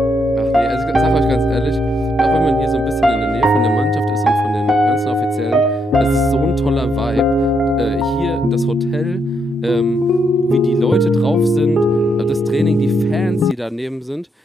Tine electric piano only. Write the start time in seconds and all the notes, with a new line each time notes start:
Already playing: A#1 A#2 C#4 G#4 A#4 C#5 F5
0.94 A#1 A#2 C#4 G4 A#4 D#5
2.19 C#4 G4 A#4 C#5
2.27 D#5
3.44 G#2 D#4 G#4 C5 F#5
4.68 D#4 G#4 C5 F#5
5.92 C#2 C#3 C#4 G#4 C5 E5
6.01 F5
7.17 C#4 G#4 C5 F5
7.60 F5
8.02 A#5
8.43 C#3 A#3 F4
9.68 F4
10.02 F4
10.09 F#4
10.50 C#3 A#3 F4 G#4
10.91 A#2 G#3 D4 A#4
11.34 F4
11.76 G#4
12.59 A#2 G#3 D4
13.40 D#3 F#3 C#4 G#4